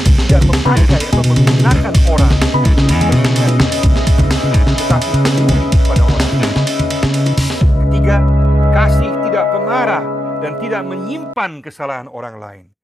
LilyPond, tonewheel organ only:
\new Staff \with { instrumentName = "Tonewheel organ" } { \clef bass \time 4/4 \key cis \minor \tempo 4 = 127 r8 cis16 r8 b16 e16 r8 gis16 b,4 cis16 r16 | r8 cis16 r8 b16 e16 r8 gis16 b,4 cis16 r16 | r1 | r1 |
r1 | r1 | }